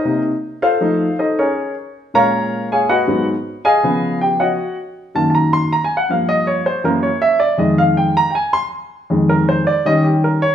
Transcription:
X:1
M:4/4
L:1/8
Q:1/4=159
K:Fm
V:1 name="Grand piano"
[Bce] z2 [F=Acf]3 [EAce] [D_ABd]- | [DABd] z2 [Bdfb]3 [Adfa] [_G=Be_g]- | [_G=Be_g] z2 [Aefa]3 [=G=g] [_Gde_g]- | [_Gde_g] z2 =a [ab] c' (3b _a g |
f e d c B d _f =d | e f g b [ga] c' z2 | z B c =d e G B _d |]
V:2 name="Grand piano" clef=bass
[C,B,E] z3 [F,=A,E] z3 | z3 [B,,A,D]4- [B,,A,D] | [A,,_G,_C] z3 [D,F,C]4 | z3 [_G,,E,B,]3 z2 |
[G,,F,B,]3 z [_G,,_F,B,] z3 | [F,,E,A,]3 z4 z | [F,,E,A,]3 z [E,G,D]3 z |]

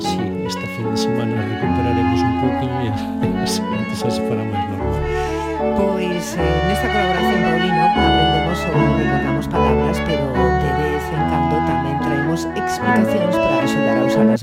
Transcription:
X:1
M:6/8
L:1/16
Q:3/8=76
K:F#m
V:1 name="Violin"
G F A B c2 A4 F2 | G8- G2 z2 | A F A B c2 A4 G2 | A8- A2 d2 |
[K:A] d4 f2 f d e f g2 | f4 e2 c4 z2 | B A B c d2 B2 A4 | G6 z6 |
B A c d e2 c4 A2 |]
V:2 name="Grand piano"
F,,6 [A,CA]6 | ^E,,6 [B,Cc]6 | F,,6 [A,Fc]6 | D,,6 [A,Fd]6 |
[K:A] D,,6 [A,FB]6 | [D,,G,EB]6 [C,,A,EA]6 | [D,,A,FA]6 [D,,F,FB]6 | E,,6 [B,EB]6 |
A,, c d c E c A, c E c A, c |]
V:3 name="Cello"
z6 C6 | ^E6 C2 B,2 A,2- | A,6 C6 | D2 F2 E2 D6 |
[K:A] F12 | D6 E2 F2 E2 | D6 F6 | E6 G2 E2 F2 |
B, A, C D E2 C4 A,2 |]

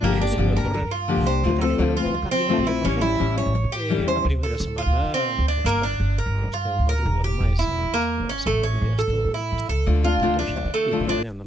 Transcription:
X:1
M:4/4
L:1/16
Q:1/4=171
K:Dm
V:1 name="Cuban tres"
B,2 D4 B4 F4 c2- | c2 A4 F4 C4 E2 | ^C2 E4 ^c4 G4 =c2 | z2 A4 F4 C4 D2 |
B,2 D4 B4 F4 B2- | B2 G4 E4 B,4 ^C2 | A,2 ^C4 A4 E4 A2- | A2 F4 D4 A,4 D2 |]
V:2 name="Nylon-string guitar"
[D,F,B,DG]2 [B,DG]2 [D,F,B,DG]2 [B,DG]2 z4 [D,F,B,DG]2 [B,DG]2 | [D,A,CF]2 [A,CF]2 [D,A,CF]2 [A,CF]2 z4 [D,A,CF]2 [A,CF]2 | [E,G,^CE]2 [G,CE]2 [E,G,CE]2 [G,CE]2 z4 [E,G,CE]2 [G,CE]2 | z16 |
z16 | z16 | z16 | [D,A,DF]2 [A,DF]2 [D,A,DF]2 [A,DF]2 z4 [D,A,DF]2 [A,DF]2 |]
V:3 name="Upright bass" clef=bass
G,,,4 G,,,3 G,,,2 G,,4 C,,3 | D,,4 D,,3 D,,2 D,4 B,,,3 | A,,,4 A,,,3 A,,,2 A,,4 E,,3 | D,,4 D,,3 D,,2 D,4 D,,3 |
G,,,4 G,,,3 G,,,2 G,,4 D,,3 | E,,,4 E,,,3 E,,,2 E,,4 G,,,3 | A,,,4 A,,,3 A,,,2 A,,3 A,,,2 ^C,,2 | D,,4 D,,3 D,,2 D,4 A,,,3 |]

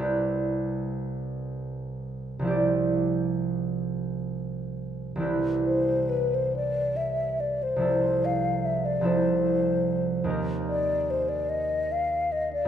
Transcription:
X:1
M:6/8
L:1/16
Q:3/8=48
K:Dm
V:1 name="Flute"
z12 | z12 | z2 c2 =B c d2 e2 d c- | c2 f2 e d c6 |
z2 d2 c d _e2 f2 e d |]
V:2 name="Harp"
[C,,G,EG=B]12 | [C,,F,EGd]12 | [C,,E,EG=B]12 | [C,,F,EA]6 [C,,F,EA]6 |
[_E,,_E,_EGB]12 |]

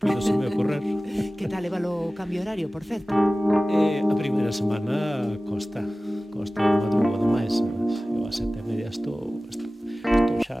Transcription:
X:1
M:4/4
L:1/8
Q:1/4=69
K:Eb
V:1 name="Tine electric piano"
[A,EG]6- [A,EG] [A,EG] | [A,EG]6- [A,EG] [A,EG] | [B,DF]6- [B,DF] [B,DF] |]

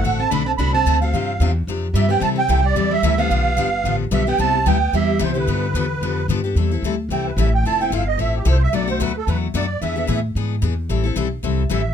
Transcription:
X:1
M:4/4
L:1/8
Q:"Swing" 1/4=221
K:Gmix
V:1 name="Accordion"
^f a b a b a2 =f- | f3 z3 e g | a g2 d2 e2 f- | f4- f z e g |
a2 g2 e2 c B- | B6 z2 | [K:Am] z4 g B e g | a g f ^d e G c e |
d c B A B z d2 | e3 z4 z | z6 e2 |]
V:2 name="Steel-string acoustic guitar"
[D,A,C^FA] z [D,A,CFA] z [D,A,CFA] z [D,A,CFA] [CFA] | [C,F,CDG] z [C,F,CDG] z [C,F,CDG] z [C,F,CDG] [CDG] | [C,E,G,CEA] z [C,E,G,CEA] z [C,E,G,CEA] z [C,E,G,CEA] [G,CEA] | [D,F,B,DG] z [D,F,B,DG] z [D,F,B,DG] z [D,F,B,DG] [B,DG] |
[C,G,B,EG] z [C,G,B,EG] z [C,G,B,EG] z [C,G,B,EG] [B,EG] | [D,F,B,DG] z [D,F,B,DG] z [D,F,B,DG] z [D,F,B,DG] [B,DG] | [K:Am] [E,G,CEA] [CEA] [E,G,CEA] z [E,G,CEA] z [E,G,CEA] z | [F,CEA] [CEA] [F,CEA] z [F,CEA] z [F,CEA] z |
[B,,^F,A,D^F] [A,DF] [B,,F,A,DF] z [B,,F,A,DF] z [B,,F,A,DF] z | [E,B,D^G] [B,DG] [E,B,DG] z [E,B,DG] z [E,B,DG] z | [E,G,CEA] [CEA] [E,G,CEA] z [E,G,CEA] z [E,G,CEA] z |]
V:3 name="Steel-string acoustic guitar"
A, C D C D C2 C- | C3 z3 G, B, | C C2 G,2 G,2 B,- | B,4- B, z G, B, |
C2 B,2 G,2 E, D,- | D,6 z2 | [K:Am] z8 | z8 |
z8 | z8 | z8 |]
V:4 name="Upright bass" clef=bass
A,,,2 B,,,2 C,,2 D,,2 | G,,2 E,,2 F,,2 G,,2 | C,2 C,,2 E,,2 D,,2 | B,,,2 G,,,2 A,,,2 B,,,2 |
C,,2 D,,2 E,,2 C,,2 | G,,2 E,,2 F,,2 G,,2 | [K:Am] E,,2 D,,2 C,,2 A,,,2 | F,,,2 G,,,2 A,,,2 C,,2 |
B,,,2 D,,2 E,,2 ^F,,2 | E,,2 A,,2 ^G,,2 E,,2 | A,,,2 B,,,2 C,,2 A,,,2 |]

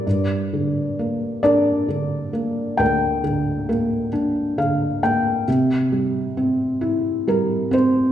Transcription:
X:1
M:6/8
L:1/8
Q:3/8=45
K:Gdor
V:1 name="Felt piano"
[Bd]3 [Bd]3 | [Bg]3 z f g | z4 B c |]
V:2 name="Felt piano" clef=bass
G,, D, B, D D, B, | D,, D, B, D D, B, | C, G, C E G, C |]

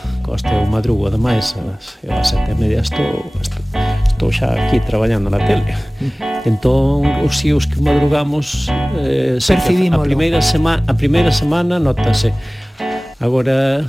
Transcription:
X:1
M:4/4
L:1/16
Q:"Swing 16ths" 1/4=73
K:F#m
V:1 name="Clean electric guitar"
z2 [B,DF] z3 [B,DF] z3 [B,DF] [B,DF] z2 [B,DF] z | z2 [A,CF] z3 [A,CF] z3 [A,CF] z3 [A,CF] z | z2 [B,DF] z3 [B,DF] z3 [B,DF] z3 [B,DF] z | z2 [A,CF] z3 [A,CF] z3 [A,CF] z3 [A,CF] z |]
V:2 name="Fingered electric bass" clef=bass
B,,,2 D,, z C,,2 z4 B,,,2 D,,2 z2 | F,,,2 G,,,2 A,,,2 G,,, z2 F,,, G,,,2 z4 | B,,,2 C,,2 D,,2 C,, z2 B,,, C,,2 z4 | F,,,2 G,,,2 A,,,2 G,,, z2 F,,, G,,,2 z4 |]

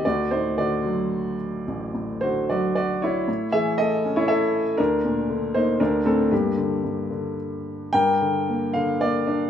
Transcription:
X:1
M:3/4
L:1/16
Q:1/4=115
K:Gm
V:1 name="Grand piano"
[^Fd]2 [Ec]2 [Fd]6 z2 | z4 [^Fc]2 [Fd]2 [Fd]2 [=E^c]2- | [=E^c]2 [_A=e]2 [=A_e]3 [=Ec] [A=e]3 z | [DB]6 [Ec]2 [DB]2 [CA]2 |
[B,G]8 z4 | [Bg]6 f2 d4 |]
V:2 name="Grand piano" clef=bass
D,,2 A,,2 D,2 ^F,6 | A,,,2 A,,2 D,2 ^F,6 | A,,2 =E,2 A,2 ^C6 | D,,2 B,,2 D,2 B,2 D,,2 A,,2 |
G,,2 D,2 G,,2 D,6 | G,,2 D,2 B,2 D,2 B,2 D2 |]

